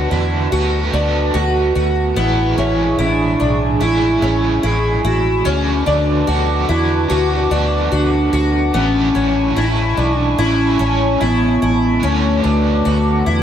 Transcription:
0.00 0.51 D3 medium
0.00 0.52 A3 medium
0.00 0.53 B3 medium
0.00 0.90 D4 loud
0.00 0.11 F#4 medium
0.00 0.54 F#4 medium
0.00 2.13 F#4 medium
0.00 2.14 B4 medium
0.00 1.83 D5 medium
0.00 2.14 A5 medium
0.11 0.47 E2 medium
0.11 0.52 E4 medium
0.52 0.88 D2 loud
0.52 0.93 D3 medium
0.52 0.94 A3 medium
0.52 0.94 B3 medium
0.52 0.93 F#4 medium
0.52 0.91 F#4 loud
0.92 1.30 D2 loud
0.92 2.17 B3 medium
0.92 1.35 D4 medium
0.92 2.16 F#4 medium
0.97 2.19 A3 soft
1.34 1.71 D2 loud
1.34 1.74 F#4 medium
1.34 2.19 F#4 medium
1.75 2.12 D2 medium
1.75 2.17 F#4 medium
2.15 2.53 A1 loud
2.15 3.79 A2 medium
2.15 3.80 E3 medium
2.15 2.57 B3 loud
2.15 5.42 E4 medium
2.15 2.96 E4 medium
2.15 5.42 G#4 medium
2.15 5.42 G#5 medium
2.15 5.42 C#6 medium
2.19 3.81 G#3 medium
2.19 3.82 E4 medium
2.58 2.94 A1 loud
2.58 2.99 C#4 medium
2.58 5.12 E5 medium
2.99 3.35 A1 loud
2.99 3.83 D4 medium
2.99 3.40 E4 medium
3.40 3.76 B1 loud
3.40 3.81 D4 medium
3.80 4.17 A1 loud
3.80 4.22 A2 medium
3.80 4.22 E3 medium
3.80 4.23 G#3 medium
3.80 4.22 C#4 medium
3.80 4.22 E4 medium
3.80 4.20 E4 medium
3.80 4.67 E4 loud
4.21 4.58 A1 medium
4.21 4.63 C#4 medium
4.21 5.46 C#4 soft
4.21 5.45 E4 medium
4.25 5.46 G#3 soft
4.63 5.00 A1 loud
4.63 5.03 E4 medium
4.63 5.03 G#4 loud
5.04 5.41 A1 loud
5.04 5.46 E4 medium
5.04 7.48 F#4 medium
5.45 5.82 D2 loud
5.45 6.25 D3 medium
5.45 6.28 A3 medium
5.45 6.29 B3 medium
5.45 5.86 C#4 loud
5.45 8.71 F#4 medium
5.45 6.29 F#4 medium
5.45 8.71 B4 medium
5.45 8.71 A5 medium
5.45 8.71 D6 medium
5.86 6.23 D2 loud
5.86 6.28 D4 medium
5.86 8.40 D5 medium
6.26 6.64 D2 loud
6.26 7.07 D3 medium
6.26 7.10 A3 medium
6.26 7.10 B3 medium
6.26 6.68 F#4 medium
6.31 7.11 F#4 medium
6.69 7.05 E2 medium
6.69 7.09 E4 medium
7.09 7.46 D2 loud
7.09 7.50 D3 medium
7.09 7.51 A3 medium
7.09 7.51 B3 medium
7.09 7.51 F#4 loud
7.09 7.49 F#4 medium
7.50 7.87 D2 loud
7.50 8.75 B3 medium
7.50 7.92 D4 medium
7.50 8.74 F#4 medium
7.54 8.75 A3 medium
7.92 8.28 D2 loud
7.92 8.76 D4 loud
7.92 8.32 F#4 medium
8.33 8.69 D2 loud
8.33 8.74 F#4 medium
8.73 9.10 A1 loud
8.73 9.56 A2 medium
8.73 9.54 E3 medium
8.73 9.56 G#3 medium
8.73 9.14 B3 loud
8.73 9.57 C#4 medium
8.73 9.54 C#4 loud
8.73 12.00 E4 medium
8.73 9.58 E4 medium
8.73 12.00 G#5 medium
8.73 12.00 A5 medium
8.73 12.00 C#6 medium
9.15 9.52 A1 loud
9.15 9.56 C#4 medium
9.55 9.93 A1 loud
9.55 10.37 E3 medium
9.55 10.38 G#3 medium
9.55 10.39 C#4 medium
9.55 9.98 E4 medium
9.55 10.19 E4 loud
9.60 10.39 E4 medium
9.97 10.34 B1 medium
9.97 10.39 D4 medium
10.19 10.42 D4 loud
10.37 10.75 A1 loud
10.37 10.79 A2 medium
10.37 10.80 E3 medium
10.37 10.80 G#3 medium
10.37 10.79 C#4 medium
10.37 11.24 C#4 loud
10.37 10.80 E4 medium
10.37 10.77 E4 medium
10.78 11.16 A1 medium
10.78 11.21 C#4 medium
10.78 12.03 C#4 soft
10.78 12.02 E4 soft
10.83 12.03 G#3 soft
11.21 11.57 A1 loud
11.21 12.05 B3 loud
11.21 11.61 E4 medium
11.62 11.98 A1 loud
11.62 12.03 E4 medium
12.00 12.40 D2 loud
12.00 13.42 D3 medium
12.00 13.42 A3 medium
12.00 12.43 C#4 loud
12.00 13.42 F#4 medium
12.00 13.42 B4 medium
12.00 13.42 A5 medium
12.00 13.42 D6 medium
12.05 13.42 A3 medium
12.05 13.42 B3 medium
12.05 13.42 F#4 medium
12.44 12.81 D2 loud
12.44 12.85 D4 medium
12.85 13.22 D2 loud
12.85 13.26 F#4 medium
13.26 13.42 E2 medium
13.26 13.42 E4 medium

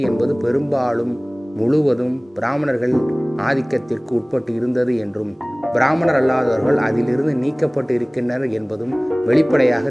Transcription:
0.04 2.89 G2 medium
0.04 2.89 A#3 medium
0.04 2.90 D4 medium
0.04 2.90 F4 medium
0.08 2.91 A4 medium
2.92 5.35 D#3 medium
2.92 5.36 A#3 medium
2.92 5.36 C4 medium
2.92 5.37 F4 medium
2.96 5.37 G4 medium
5.41 5.79 A#5 medium
5.63 6.02 D5 soft
5.63 6.02 F5 medium
5.82 6.02 G5 medium
6.04 6.21 C5 medium
6.04 6.21 D#5 medium
6.04 6.21 F5 medium
6.23 6.44 A4 medium
6.23 6.44 C5 medium
6.23 6.61 D#5 medium
6.45 6.84 G4 soft
6.45 6.84 A#4 medium
6.62 9.46 D3 medium
6.62 9.47 A#3 medium
6.62 9.47 C4 medium
6.62 8.66 D#4 medium
6.62 8.66 F#4 medium
6.66 8.66 A4 medium
8.92 9.10 D#4 medium
8.92 9.09 F#4 medium
9.10 9.32 F#4 medium
9.10 9.31 A#4 medium
9.32 9.72 A#4 medium
9.32 9.71 D5 medium
9.49 9.87 C4 medium
9.49 9.87 D4 medium
9.49 9.87 F4 medium
9.54 9.87 A4 medium

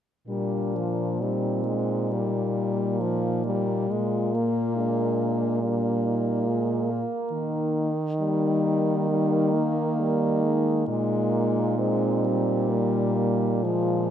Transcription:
0.28 3.86 A#2 soft
0.28 0.77 G3 soft
0.28 1.23 A#3 soft
0.28 1.22 D4 soft
0.76 1.23 F3 soft
1.21 1.65 G3 soft
1.21 2.15 C4 soft
1.21 3.89 D#4 soft
1.66 2.12 G#3 soft
2.11 3.02 G3 soft
2.11 4.77 A#3 soft
3.00 3.45 F3 soft
3.45 3.92 G3 soft
3.90 7.03 A#2 soft
3.90 4.36 G#3 soft
3.90 4.79 F4 soft
4.34 5.62 A#3 soft
4.77 5.64 G#3 soft
4.77 5.62 D4 soft
5.62 6.49 G3 soft
5.62 7.90 A#3 soft
5.62 6.06 D4 soft
6.05 6.48 D#4 soft
6.46 6.92 G#3 soft
6.46 7.06 F4 soft
6.90 7.94 A#3 soft
7.32 10.84 D#3 soft
7.32 9.96 D#4 soft
8.20 9.06 G3 soft
8.20 10.01 A#3 soft
9.10 9.56 G3 soft
9.55 10.88 A#3 soft
9.99 10.44 G3 soft
9.99 13.65 D#4 soft
10.43 10.87 G#3 soft
10.88 14.11 A#2 soft
10.88 11.77 G#3 soft
10.88 11.80 A#3 soft
11.79 12.25 G#3 soft
11.79 12.71 C4 soft
12.24 13.65 G3 soft
12.70 13.15 A#3 soft
13.15 13.64 A#3 soft
13.63 14.11 F3 soft
13.63 14.11 G#3 soft
13.63 14.11 F4 soft

